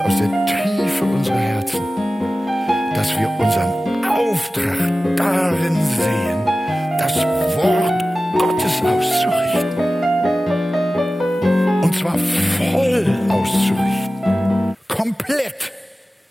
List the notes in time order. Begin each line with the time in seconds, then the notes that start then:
Already playing: G5
0.08 G3 C#4 F4 A#4
0.33 F5
0.59 D#5
0.78 C#4 F4 A#4
1.01 G3
1.25 C#4 G4 C5 G5
1.73 C4 F4 A#4
1.97 G#3
2.20 C4 F4 A#4
2.47 G5
2.67 C4 F4 A#4 G#5
2.90 D#3
3.15 G5
3.38 C4 F4 A#4 F5
3.85 A#3 C#4 G#4 C5
4.10 G#5
4.56 C#4 G#4 C5
4.79 F3
5.04 C#4 G#4 C5
5.50 C4 F4 A#4
5.75 G#3
5.97 C4 F4 A#4 C5
6.26 D#5
6.45 C4 F4 A#4 G#5
6.68 D#3 G5
6.91 F5
7.15 C4 F4 A#4 E5
7.41 D#5
7.62 F3 A3 D#4 F#4 F5
7.89 F#5
8.16 A5
8.33 A3 D#4 F#4 A#5
8.57 C3
8.62 A5
8.81 A3 D#4 F#4 F#5
9.11 F5
9.31 E5
9.53 F3 B3 D4 G#4 D5
9.77 B3 D4 G#4 D#5
10.02 F5
10.23 B3 D4 G#4 D#5
10.46 F3 D5
10.73 D#5
10.94 B3 D4 G#4
10.98 D5
11.20 B4
11.41 F#3 A#3 C#4 G#4 C5
11.67 G#4
12.13 F3 B3 D4
12.36 G2
12.59 F3 B3 D4
13.06 G3 A#3 E4
13.30 C3 A5
13.53 G3 A#3 E4
13.76 G3 A#3 E4 G5
14.23 G2 G3 A#3 E4 E5
14.49 G3 A#3 E4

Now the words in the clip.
aus der Tiefe unserer Herzen, dass wir unseren Auftrag darin sehen, das Wort Gottes auszurichten. Und zwar voll auszurichten. Komplett.